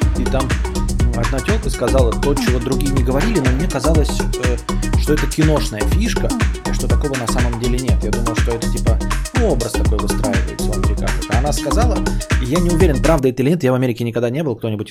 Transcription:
0.01 synth arpeggio sound D#4, kick, impact, maracas
0.15 fm bass D#1, maracas
0.26 fm bass D#1, synth arpeggio sound F#4, cross-stick, open hi-hat
0.40 synth arpeggio sound D#4, percussion blips, maracas
0.51 kick, clap, maracas
0.65 synth arpeggio sound F#4, percussion blips, maracas
0.75 fm bass D#1, synth arpeggio sound D#4, open hi-hat
0.89 fm bass D#1, maracas
0.99 synth arpeggio sound F#4, kick, maracas
1.13 fm bass D#1, synth arpeggio sound D#4, maracas
1.24 fm bass F#1, clap, open hi-hat, percussion blips
1.38 synth arpeggio sound F#4, maracas
1.49 synth arpeggio sound D#4, kick, clap, percussion blips, maracas
1.63 fm bass F1, maracas
1.74 synth arpeggio sound F#4, open hi-hat
1.87 fm bass A#1, synth arpeggio sound D#4, cross-stick, maracas
1.98 kick, maracas
2.12 fm bass D#1, synth arpeggio sound F#4, percussion blips, maracas
2.23 fm bass D#1, synth arpeggio sound D#4, cross-stick, open hi-hat
2.37 mid tom, percussion blips, maracas
2.47 synth arpeggio sound F#4, kick, clap, maracas
2.61 synth arpeggio sound D#4, maracas
2.72 fm bass D#1, soft synth lead F#4, open hi-hat
2.86 fm bass D#1, synth arpeggio sound F#4, soft synth lead F#4, maracas
2.96 synth arpeggio sound D#4, kick, percussion blips, maracas
3.10 fm bass D#1, soft synth lead F#4, maracas
3.21 fm bass F#1, soft synth lead F#4, synth arpeggio sound F#4, clap, open hi-hat, zap, percussion blips
3.35 synth arpeggio sound D#4, maracas
3.46 kick, clap, maracas
3.59 fm bass F1, synth arpeggio sound F#4, maracas
3.70 synth arpeggio sound D#4, open hi-hat
3.84 fm bass A#1, percussion blips, maracas
3.94 synth arpeggio sound F#4, kick, maracas
4.08 fm bass D#1, synth arpeggio sound D#4, percussion blips, maracas
4.19 fm bass D#1, cross-stick, open hi-hat
4.33 synth arpeggio sound F#4, maracas
4.44 synth arpeggio sound D#4, kick, clap, maracas
4.58 maracas
4.69 fm bass D#1, synth arpeggio sound F#4, open hi-hat, percussion blips
4.83 fm bass D#1, synth arpeggio sound D#4, maracas
4.93 kick, percussion blips, maracas
5.07 fm bass D#1, synth arpeggio sound F#4, maracas
5.18 fm bass F#1, synth arpeggio sound D#4, clap, open hi-hat
5.31 maracas
5.42 synth arpeggio sound F#4, kick, clap, maracas
5.56 fm bass F1, synth arpeggio sound D#4, percussion blips, maracas
5.67 open hi-hat
5.80 fm bass A#1, synth arpeggio sound F#4, cross-stick, percussion blips, maracas
5.91 synth arpeggio sound D#4, kick, maracas
6.05 fm bass D#1, maracas
6.16 fm bass D#1, synth arpeggio sound F#4, cross-stick, open hi-hat
6.30 synth arpeggio sound D#4, mid tom, maracas
6.41 kick, clap, percussion blips, maracas
6.54 synth arpeggio sound F#4, maracas
6.65 fm bass D#1, synth arpeggio sound D#4, open hi-hat, percussion blips
6.79 fm bass D#1, maracas
6.90 synth arpeggio sound F#4, kick, maracas
7.04 synth arpeggio sound D#4, maracas
7.15 synth arpeggio sound C#4, clap, open hi-hat
7.28 fm bass D#1, synth arpeggio sound D#4, percussion blips, maracas
7.39 synth arpeggio sound A#4, kick, clap, maracas
7.52 percussion blips, maracas
7.64 fm bass F#1, synth arpeggio sound F#4, open hi-hat
7.78 synth arpeggio sound F4, maracas
7.88 synth arpeggio sound D#4, kick, maracas
8.02 fm bass D#1, maracas
8.13 fm bass D#1, synth arpeggio sound D#5, cross-stick, open hi-hat
8.26 synth arpeggio sound D#4, percussion blips, maracas
8.37 kick, clap, maracas
8.50 synth arpeggio sound D#5, percussion blips, maracas
8.62 fm bass D#1, synth arpeggio sound D#4, open hi-hat
8.76 fm bass D#1, maracas
8.87 synth arpeggio sound D#5, kick, maracas
9.00 fm bass D#1, synth arpeggio sound D#4, maracas
9.11 fm bass F#1, clap, open hi-hat, percussion blips
9.25 synth arpeggio sound D#5, maracas
9.35 synth arpeggio sound D#4, kick, clap, percussion blips, maracas
9.50 fm bass F1, maracas
9.60 synth arpeggio sound D#5, open hi-hat
9.74 fm bass A#1, synth arpeggio sound D#4, cross-stick, maracas
9.85 kick, maracas
9.99 fm bass D#1, synth arpeggio sound D#5, percussion blips, maracas
10.10 fm bass D#1, synth arpeggio sound D#4, cross-stick, open hi-hat
10.24 mid tom, percussion blips, maracas
10.34 synth arpeggio sound D#5, kick, clap, maracas
10.47 synth arpeggio sound D#4, maracas
10.59 fm bass D#1, soft synth lead F#4, open hi-hat
10.73 fm bass D#1, soft synth lead F#4, synth arpeggio sound D#5, maracas
10.83 synth arpeggio sound D#4, kick, percussion blips, maracas
10.97 fm bass D#1, maracas
11.08 fm bass F#1, synth arpeggio sound D#5, clap, open hi-hat, percussion blips
11.22 synth arpeggio sound D#4, maracas
11.33 kick, clap, maracas
11.46 fm bass F1, synth arpeggio sound D#5, maracas
11.57 synth arpeggio sound D#4, soft synth lead D#4, open hi-hat
11.71 fm bass A#1, percussion blips, maracas
11.82 synth arpeggio sound D#5, kick, maracas
11.96 fm bass D#1, synth arpeggio sound D#4, percussion blips, maracas
12.06 fm bass D#1, cross-stick, open hi-hat
12.20 synth arpeggio sound D#5, maracas
12.31 synth arpeggio sound D#4, kick, clap, maracas
12.45 maracas
12.55 fm bass D#1, synth arpeggio sound D#5, open hi-hat, percussion blips
12.69 fm bass D#1, synth arpeggio sound D#4, maracas
12.80 kick, percussion blips, maracas
12.94 fm bass D#1, synth arpeggio sound D#5, maracas
13.05 fm bass F#1, synth arpeggio sound D#4, clap, open hi-hat

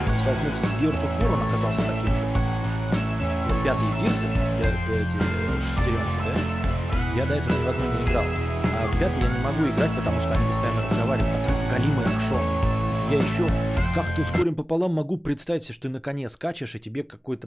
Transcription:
0.07 picked electric bass A1, overdriven electric guitar A2, clean electric guitar C#5, lead electric guitar F#5, kick, crash
0.35 picked electric bass A1, overdriven electric guitar E3, open hi-hat
0.63 picked electric bass A1, overdriven electric guitar A3, clean electric guitar C#5, lead electric guitar E5, snare, open hi-hat
0.91 picked electric bass E2, overdriven electric guitar C#4, open hi-hat
1.20 picked electric bass A1, distorted electric guitar E3, overdriven electric guitar A3, clean electric guitar A4, lead electric guitar C#5, kick, open hi-hat
1.49 picked electric bass A1, distorted electric guitar A3, overdriven electric guitar E4, open hi-hat
1.67 lead electric guitar E5
1.77 picked electric bass A1, overdriven electric guitar A3, distorted electric guitar E4, clean electric guitar A4, lead electric guitar E5, snare, open hi-hat
2.06 picked electric bass A1, overdriven electric guitar C#4, kick, open hi-hat
2.35 picked electric bass A1, overdriven electric guitar A2, clean electric guitar C#5, lead electric guitar F#5, kick, open hi-hat
2.64 picked electric bass A1, overdriven electric guitar E3, open hi-hat
2.92 picked electric bass A1, overdriven electric guitar A3, clean electric guitar C#5, lead electric guitar E5, snare, open hi-hat
3.20 picked electric bass E2, overdriven electric guitar C#4, open hi-hat
3.49 picked electric bass A1, distorted electric guitar E3, overdriven electric guitar A3, clean electric guitar A4, lead electric guitar C#5, kick, open hi-hat
3.77 picked electric bass A1, distorted electric guitar A3, overdriven electric guitar E4, open hi-hat
3.93 lead electric guitar E5
4.06 picked electric bass A1, overdriven electric guitar A3, distorted electric guitar E4, clean electric guitar A4, lead electric guitar E5, snare, open hi-hat
4.35 picked electric bass A1, overdriven electric guitar C#4, kick, open hi-hat
4.63 picked electric bass F1, distorted electric guitar F2, overdriven electric guitar F3, clean electric guitar C5, lead electric guitar G5, kick, open hi-hat
4.92 picked electric bass F1, overdriven electric guitar F3, open hi-hat
5.20 picked electric bass F1, overdriven electric guitar A3, clean electric guitar C5, lead electric guitar F5, snare, open hi-hat
5.48 picked electric bass C2, overdriven electric guitar C4, open hi-hat
5.76 picked electric bass F1, distorted electric guitar F3, overdriven electric guitar A3, clean electric guitar A4, lead electric guitar D5, kick, open hi-hat
6.06 picked electric bass F1, distorted electric guitar A3, overdriven electric guitar F4, open hi-hat
6.20 lead electric guitar E5
6.33 picked electric bass F1, overdriven electric guitar A3, distorted electric guitar F4, clean electric guitar A4, lead electric guitar E5, snare, open hi-hat
6.64 picked electric bass F1, overdriven electric guitar C4, kick, open hi-hat
6.90 picked electric bass E1, distorted electric guitar E2, overdriven electric guitar E3, clean electric guitar B4, lead electric guitar F#5, kick, open hi-hat
7.21 picked electric bass E1, overdriven electric guitar E3, open hi-hat
7.48 picked electric bass E1, overdriven electric guitar G#3, clean electric guitar B4, lead electric guitar E5, snare, open hi-hat
7.78 picked electric bass B1, overdriven electric guitar B3, open hi-hat
8.06 picked electric bass E1, distorted electric guitar E3, overdriven electric guitar G#3, clean electric guitar G#4, lead electric guitar E5, kick, open hi-hat
8.36 picked electric bass E1, distorted electric guitar G#3, overdriven electric guitar E4, open hi-hat
8.64 picked electric bass E1, overdriven electric guitar G#3, distorted electric guitar E4, clean electric guitar G#4, snare, open hi-hat
8.92 picked electric bass E1, overdriven electric guitar B3, kick, open hi-hat
9.21 picked electric bass A1, overdriven electric guitar A2, clean electric guitar C#5, lead electric guitar F#5, kick, open hi-hat
9.49 picked electric bass A1, overdriven electric guitar E3, open hi-hat
9.67 lead electric guitar E5
9.77 picked electric bass A1, overdriven electric guitar A3, clean electric guitar C#5, lead electric guitar E5, snare, open hi-hat
10.06 picked electric bass E2, overdriven electric guitar C#4, open hi-hat
10.35 picked electric bass A1, distorted electric guitar E3, overdriven electric guitar A3, clean electric guitar A4, lead electric guitar C#5, kick, open hi-hat
10.63 picked electric bass A1, distorted electric guitar A3, overdriven electric guitar E4, open hi-hat
10.78 lead electric guitar E5
10.91 picked electric bass A1, overdriven electric guitar A3, distorted electric guitar E4, clean electric guitar A4, lead electric guitar E5, snare, open hi-hat
11.20 picked electric bass A1, overdriven electric guitar C#4, kick, open hi-hat
11.48 picked electric bass A1, overdriven electric guitar A2, clean electric guitar C#5, lead electric guitar F#5, kick, open hi-hat
11.77 picked electric bass A1, overdriven electric guitar E3, open hi-hat
12.05 picked electric bass A1, overdriven electric guitar A3, clean electric guitar C#5, lead electric guitar E5, snare, open hi-hat
12.34 picked electric bass E2, overdriven electric guitar C#4, lead electric guitar C#5, open hi-hat
12.62 picked electric bass A1, distorted electric guitar E3, overdriven electric guitar A3, clean electric guitar A4, kick, open hi-hat
12.91 picked electric bass A1, distorted electric guitar A3, overdriven electric guitar E4, open hi-hat
13.08 lead electric guitar E5
13.19 picked electric bass A1, overdriven electric guitar A3, distorted electric guitar E4, clean electric guitar A4, lead electric guitar E5, snare, open hi-hat
13.48 picked electric bass A1, overdriven electric guitar C#4, kick, open hi-hat
13.76 picked electric bass F1, distorted electric guitar F2, overdriven electric guitar F3, clean electric guitar C5, lead electric guitar G5, kick, open hi-hat
14.05 picked electric bass F1, overdriven electric guitar F3, open hi-hat
14.34 picked electric bass F1, overdriven electric guitar A3, clean electric guitar C5, lead electric guitar F5, snare, open hi-hat

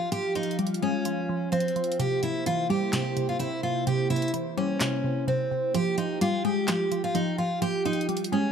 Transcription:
Already playing: synth pluck F3 G#3, analog synth pad F3 G4 F5
0.12 synth pluck F3, analog synth pad F4, steel-string acoustic guitar G4, closed hi-hat
0.35 synth pluck F3, steel-string acoustic guitar D#4, closed hi-hat
0.43 closed hi-hat
0.51 closed hi-hat
0.59 synth pluck G3, closed hi-hat
0.67 closed hi-hat
0.74 closed hi-hat
0.82 synth pluck G#3, steel-string acoustic guitar C#4
1.05 synth pluck F3, closed hi-hat
1.29 synth pluck F3
1.52 synth pluck F3, steel-string acoustic guitar C4, closed hi-hat
1.60 closed hi-hat
1.68 closed hi-hat
1.76 synth pluck F3, closed hi-hat
1.84 closed hi-hat
1.92 closed hi-hat
2.00 synth pluck C3, analog synth pad A#3 E4 C5, steel-string acoustic guitar G4, closed hi-hat
2.23 synth pluck C3, steel-string acoustic guitar E4, closed hi-hat
2.46 synth pluck E3, steel-string acoustic guitar F4, closed hi-hat
2.70 synth pluck G3, steel-string acoustic guitar G4
2.93 synth pluck C3, steel-string acoustic guitar G4, snare, clap, closed hi-hat
3.17 synth pluck C3, closed hi-hat
3.29 steel-string acoustic guitar F4
3.39 synth pluck C3, steel-string acoustic guitar E4, closed hi-hat
3.63 synth pluck C3, steel-string acoustic guitar F4
3.87 synth pluck C3, steel-string acoustic guitar G4, closed hi-hat
4.10 synth pluck C3, steel-string acoustic guitar E4, closed hi-hat
4.16 closed hi-hat
4.22 closed hi-hat
4.28 closed hi-hat
4.34 synth pluck E3, closed hi-hat
4.57 synth pluck G3, steel-string acoustic guitar C#4
4.80 synth pluck C3, snare, clap, closed hi-hat
5.04 synth pluck C3
5.28 synth pluck C3, steel-string acoustic guitar C4
5.51 synth pluck C3
5.74 synth pluck F3, analog synth pad F4 G4 G5, steel-string acoustic guitar G4, closed hi-hat
5.98 synth pluck F3, steel-string acoustic guitar D#4, closed hi-hat
6.21 synth pluck G3, steel-string acoustic guitar F4, closed hi-hat
6.45 synth pluck G#3, steel-string acoustic guitar G4
6.68 synth pluck F3, steel-string acoustic guitar G4, snare, clap, closed hi-hat
6.92 synth pluck F3, closed hi-hat
7.04 steel-string acoustic guitar F4
7.15 synth pluck F3, steel-string acoustic guitar D#4, closed hi-hat
7.38 synth pluck F3, steel-string acoustic guitar F4
7.62 synth pluck F3, steel-string acoustic guitar G4, closed hi-hat
7.85 synth pluck F3, steel-string acoustic guitar D#4, closed hi-hat
7.93 closed hi-hat
8.01 closed hi-hat
8.09 synth pluck G3, closed hi-hat
8.17 closed hi-hat
8.24 closed hi-hat
8.32 synth pluck G#3, steel-string acoustic guitar C#4

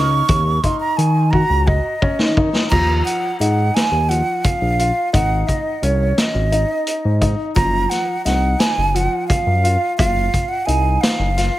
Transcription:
Already playing: analog synth bass C#2, grand piano D#4, flute C#6
0.28 analog synth bass D#2, kick, closed hi-hat
0.63 grand piano D#4, flute C6, kick, closed hi-hat
0.80 flute A#5
0.97 analog synth bass D#3, flute G#5, closed hi-hat
1.31 grand piano F#4, flute A#5, kick
1.50 analog synth bass C#2
1.67 flute D#5, kick
2.02 grand piano C#4, kick
2.19 analog synth bass D#3, snare
2.37 grand piano D#4, kick
2.55 snare
2.70 analog synth bass D#2, grand piano F3, flute A#5, kick, crash
3.05 flute F#5, closed hi-hat
3.40 analog synth bass G#2, grand piano D#4, flute F#5, closed hi-hat
3.74 flute G#5, snare, closed hi-hat
3.92 analog synth bass D#2
4.09 grand piano F3, flute F#5, closed hi-hat
4.44 flute F5, kick, closed hi-hat
4.61 analog synth bass A#1
4.79 grand piano F4, closed hi-hat
5.13 analog synth bass G#1, grand piano D#4, flute F#5, kick, closed hi-hat
5.47 flute D#5, kick, closed hi-hat
5.82 analog synth bass C2, grand piano C#4, flute C#5, closed hi-hat
6.18 flute D#5, snare, closed hi-hat
6.34 analog synth bass G#1
6.52 grand piano D#4, closed hi-hat
6.87 closed hi-hat
7.05 analog synth bass G#2
7.21 grand piano D#4, kick, closed hi-hat
7.56 analog synth bass F#1, grand piano F3, flute A#5, kick, closed hi-hat
7.90 flute F#5, snare, closed hi-hat
8.25 analog synth bass C2, grand piano D#4, flute F#5, snare, closed hi-hat
8.60 flute G#5, snare, closed hi-hat
8.78 analog synth bass F#1
8.94 grand piano F3, flute F#5, closed hi-hat
9.28 flute F5, kick, closed hi-hat
9.47 analog synth bass F#2
9.64 grand piano F4, closed hi-hat
9.97 analog synth bass F#1, grand piano F4, flute F5, kick, closed hi-hat
10.34 kick, closed hi-hat
10.48 flute F#5
10.66 analog synth bass C2, grand piano D#4, flute G#5, closed hi-hat
11.01 flute F5, snare, closed hi-hat
11.19 analog synth bass F#1
11.37 grand piano F4, snare, closed hi-hat

